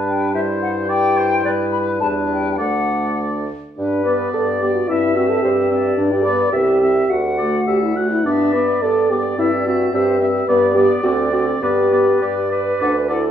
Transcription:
0.00 0.31 G2 soft
0.00 1.41 G3 soft
0.00 0.33 D4 soft
0.00 0.36 B4 soft
0.08 0.34 G5 medium
0.34 1.42 G2 soft
0.34 0.87 E4 soft
0.34 0.91 C5 soft
0.34 0.41 E5 medium
0.62 0.68 F#5 medium
0.88 2.02 E4 medium
0.88 1.19 D5 medium
0.88 1.43 G5 medium
1.18 1.47 C5 soft
1.44 2.03 G2 medium
1.44 2.00 G3 soft
1.44 2.01 B4 soft
1.44 1.51 D5 medium
1.72 1.78 B5 medium
2.00 2.61 E2 soft
2.00 2.61 G3 soft
2.00 2.59 D4 soft
2.00 2.58 B4 soft
2.00 2.07 A5 medium
2.32 2.52 G5 medium
2.52 2.58 G5 soft
2.58 3.48 D2 soft
2.58 3.48 A3 soft
2.58 3.46 D4 soft
2.58 3.46 D5 soft
2.58 3.18 F#5 medium
3.77 4.27 G2 soft
3.77 4.03 D4 medium
3.77 4.29 B4 soft
4.05 4.60 B3 soft
4.05 4.33 B4 medium
4.05 4.60 D5 soft
4.33 4.82 G2 medium
4.33 4.46 A4 medium
4.33 4.87 D5 medium
4.61 4.88 B3 soft
4.61 4.74 G4 medium
4.61 4.88 D5 soft
4.75 4.89 F#4 medium
4.88 5.36 G2 medium
4.88 5.15 C4 soft
4.88 5.16 E4 medium
4.88 5.42 E5 medium
4.88 5.15 E5 soft
5.15 5.69 C4 soft
5.15 5.31 F#4 medium
5.15 5.69 E5 soft
5.30 5.44 A4 medium
5.42 5.91 G2 medium
5.42 5.96 G4 medium
5.42 5.49 C5 medium
5.70 5.96 C4 soft
5.70 6.55 D5 medium
5.70 5.97 E5 soft
5.97 6.46 G2 medium
5.97 6.13 D4 medium
6.11 6.25 G4 medium
6.23 6.51 B3 soft
6.23 6.52 B4 medium
6.23 6.51 D5 soft
6.52 7.03 C2 medium
6.52 6.80 C4 soft
6.52 7.11 G4 medium
6.52 6.80 E5 soft
6.52 6.80 E5 medium
6.81 7.09 C4 soft
6.81 7.11 E5 soft
6.81 7.09 E5 soft
7.09 7.60 D2 medium
7.09 7.69 F#4 medium
7.09 7.96 F#5 medium
7.38 7.95 A3 soft
7.38 7.60 D5 soft
7.67 8.18 D2 soft
7.67 7.81 G4 medium
7.67 7.98 E5 soft
7.82 7.98 E4 medium
7.96 8.24 A3 soft
7.96 8.10 F#4 medium
7.96 8.25 F#5 soft
8.11 8.26 E4 medium
8.24 8.76 G2 soft
8.24 8.52 B3 soft
8.24 8.52 D4 medium
8.24 8.53 D5 soft
8.24 8.83 E5 medium
8.53 8.81 B3 soft
8.53 8.83 B4 medium
8.53 8.82 D5 soft
8.82 9.32 G2 soft
8.82 9.09 B3 soft
8.82 9.12 A4 medium
8.82 9.95 D5 soft
8.82 9.10 D5 soft
9.10 9.36 B3 soft
9.10 9.38 G4 medium
9.10 9.39 D5 soft
9.37 9.87 G2 soft
9.37 9.65 C4 soft
9.37 9.51 E4 medium
9.37 9.66 E5 soft
9.66 9.92 C4 soft
9.66 9.92 F#4 medium
9.66 9.93 E5 soft
9.92 10.42 G2 medium
9.92 10.19 C4 soft
9.92 10.28 G4 medium
9.92 10.20 C5 medium
9.92 10.21 E5 soft
10.20 10.47 C4 soft
10.20 10.26 E5 medium
10.20 10.48 E5 soft
10.47 10.89 G2 medium
10.47 10.74 B3 medium
10.47 10.73 B4 medium
10.47 11.03 D5 medium
10.47 10.75 D5 medium
10.75 11.02 B3 medium
10.75 10.88 G4 medium
10.75 11.04 D5 soft
11.03 11.55 D2 medium
11.03 11.31 C4 medium
11.03 11.16 F#4 medium
11.03 11.64 D5 medium
11.03 11.33 D5 medium
11.31 11.61 C4 medium
11.31 11.45 F#4 medium
11.31 11.62 D5 soft
11.61 12.15 G2 medium
11.61 11.91 B3 soft
11.61 12.50 G4 medium
11.61 12.52 B4 medium
11.61 11.91 D5 soft
11.91 12.21 B3 soft
11.91 12.21 D5 soft
12.22 12.74 G2 soft
12.22 12.35 G4 soft
12.22 12.51 D5 soft
12.51 13.10 B4 medium
12.51 12.80 D5 soft
12.81 13.31 D2 medium
12.81 12.94 D4 soft
12.81 12.93 D5 soft
12.81 12.89 F#5 medium
13.09 13.31 E4 medium
13.09 13.31 A4 medium
13.09 13.22 D5 soft
13.09 13.17 F#5 soft

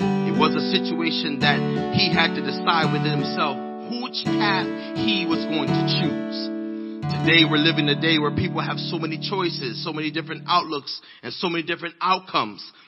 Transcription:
0.00 0.35 D3 medium
0.00 0.36 G3 medium
0.00 0.35 B3 medium
0.00 0.33 G4 medium
0.34 1.41 G3 soft
0.34 1.42 B3 soft
0.34 1.41 G4 medium
1.41 1.77 D3 medium
1.41 1.77 F#3 medium
1.41 1.77 A3 medium
1.41 1.76 D4 medium
1.41 1.75 F#4 medium
1.76 2.12 A3 soft
1.76 2.12 D4 soft
1.76 2.12 F#4 medium
2.12 2.83 F#3 medium
2.12 2.83 A3 medium
2.12 2.84 D4 medium
2.12 2.84 F#4 medium
2.83 3.18 D3 medium
2.83 3.19 F#3 medium
2.83 3.19 A3 medium
2.83 3.19 D4 medium
2.83 3.17 F#4 medium
3.18 4.26 A3 soft
3.18 4.26 D4 soft
3.18 4.26 F#4 soft
4.25 4.60 D3 medium
4.25 4.61 F#3 medium
4.25 4.61 A3 medium
4.25 4.60 D4 medium
4.25 4.59 E4 medium
4.60 4.96 A3 soft
4.60 4.96 D4 soft
4.60 4.95 E4 soft
4.96 5.31 F#3 medium
4.96 5.32 A3 medium
4.96 5.31 D4 medium
4.96 5.30 E4 medium
5.31 5.67 A3 soft
5.31 5.67 D4 soft
5.31 5.67 E4 soft
5.67 6.02 D3 medium
5.67 6.03 F#3 medium
5.67 6.03 A3 medium
5.67 6.03 D4 medium
5.67 6.01 E4 medium
6.02 7.14 A3 soft
6.02 7.19 D4 soft
6.02 7.12 E4 soft
7.02 10.52 D3 medium
7.09 10.59 F#3 medium
7.15 10.65 A3 medium
7.19 10.69 D4 medium
7.24 10.74 E4 medium

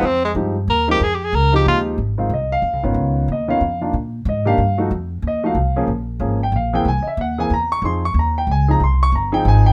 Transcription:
0.02 0.34 F2 medium
0.02 0.24 C4 loud
0.25 0.32 G#3 medium
0.35 0.67 G2 medium
0.35 0.54 F3 medium
0.35 0.54 G#3 medium
0.35 0.54 C4 medium
0.35 0.54 D#4 medium
0.35 0.54 G4 medium
0.68 1.00 D#2 medium
0.68 0.88 A#4 medium
0.88 0.99 F3 medium
0.88 1.00 G#3 medium
0.88 1.00 C4 medium
0.88 1.00 D#4 medium
0.88 1.05 G4 medium
0.88 1.00 A#4 medium
1.00 1.32 F2 medium
1.00 1.16 G#4 loud
1.14 1.26 G4 medium
1.24 1.37 G#4 medium
1.33 1.65 C#2 medium
1.33 1.55 A#4 medium
1.52 1.95 F3 medium
1.52 1.95 G#3 medium
1.52 1.96 C4 medium
1.52 1.96 D#4 medium
1.52 1.96 G4 medium
1.52 1.66 G4 medium
1.66 1.97 D#2 medium
1.66 1.79 F4 medium
1.98 2.29 G#1 medium
2.18 2.30 D#3 medium
2.18 2.29 G#3 medium
2.18 2.29 C4 medium
2.18 2.30 F4 medium
2.29 2.61 C2 medium
2.34 2.52 D#5 medium
2.52 2.82 F5 loud
2.62 2.73 D#2 medium
2.73 2.83 C2 medium
2.83 2.94 G#1 medium
2.83 3.26 D#3 medium
2.83 3.26 B3 medium
2.83 3.26 C#4 medium
2.83 3.26 F4 medium
2.94 3.27 C#2 medium
3.28 3.60 D#2 medium
3.28 3.50 D#5 medium
3.48 3.60 D#3 medium
3.48 3.60 B3 medium
3.48 3.60 C#4 medium
3.48 3.60 F4 medium
3.48 3.80 F5 medium
3.61 3.92 F2 medium
3.81 3.92 D#3 medium
3.81 3.93 A#3 medium
3.81 3.93 D4 medium
3.81 3.93 F4 medium
3.93 4.25 A#2 medium
4.25 4.57 G#2 medium
4.25 4.47 D#5 medium
4.45 4.57 D#3 medium
4.45 4.57 A#3 medium
4.45 4.57 D4 medium
4.45 4.57 G4 medium
4.45 4.77 F5 loud
4.58 4.90 G2 medium
4.78 4.89 F3 medium
4.78 4.89 A3 medium
4.78 4.89 D#4 medium
4.78 4.90 F#4 medium
4.91 5.22 F2 medium
5.22 5.54 D#2 medium
5.27 5.45 D#5 medium
5.43 5.55 F3 medium
5.43 5.55 A3 medium
5.43 5.55 D#4 medium
5.43 5.55 F#4 medium
5.43 5.75 F5 medium
5.55 5.87 C2 medium
5.76 5.87 F3 medium
5.76 5.87 A#3 medium
5.76 5.87 C#4 medium
5.76 5.87 G#4 medium
5.87 6.19 A#1 medium
6.20 6.51 G#1 medium
6.20 6.38 F3 medium
6.20 6.38 A#3 medium
6.20 6.39 C#4 medium
6.20 6.39 G#4 medium
6.43 6.54 G5 medium
6.52 6.84 A#1 medium
6.52 6.74 F5 medium
6.73 6.84 E3 medium
6.73 6.84 A#3 medium
6.73 6.84 C4 medium
6.73 6.85 G#4 medium
6.73 6.86 G5 medium
6.85 7.04 C2 medium
6.85 7.06 G#5 medium
7.02 7.04 D#5 medium
7.02 muted upright bass stroke soft
7.07 7.19 E5 medium
7.17 7.49 D#2 medium
7.17 7.39 F#5 medium
7.38 7.49 E3 medium
7.38 7.49 A#3 medium
7.38 7.49 C4 medium
7.38 7.49 G#4 medium
7.38 7.51 G#5 medium
7.50 7.81 E2 medium
7.50 7.71 A#5 medium
7.72 7.83 C#6 loud
7.82 8.14 F2 medium
7.82 8.01 F3 medium
7.82 8.01 C4 soft
7.82 8.01 D#4 soft
7.82 8.01 G#4 medium
7.82 8.03 C6 medium
8.05 8.16 C#6 loud
8.14 8.46 D#2 medium
8.19 8.37 A#5 medium
8.38 8.49 G5 medium
8.47 8.79 C#2 medium
8.51 8.69 G#5 medium
8.68 8.79 F3 medium
8.68 8.79 C4 medium
8.68 8.79 D#4 medium
8.68 8.79 G#4 medium
8.68 8.81 A#5 medium
8.80 9.11 C2 medium
8.80 9.01 C6 medium
9.03 9.13 C#6 loud
9.12 9.44 G1 medium
9.12 9.33 A#5 medium
9.32 9.72 F3 medium
9.32 9.72 C4 medium
9.32 9.72 D#4 medium
9.32 9.72 G#4 medium
9.32 9.45 G5 loud
9.45 9.72 G#1 medium
9.45 9.66 G#5 loud
9.66 9.72 G5 loud

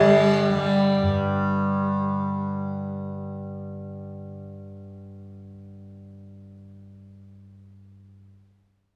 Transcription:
0.00 1.02 G2 medium
0.00 6.63 D3 medium
0.00 0.50 G3 medium
0.00 3.09 G3 medium
0.50 7.04 G3 medium
1.02 8.17 G2 medium

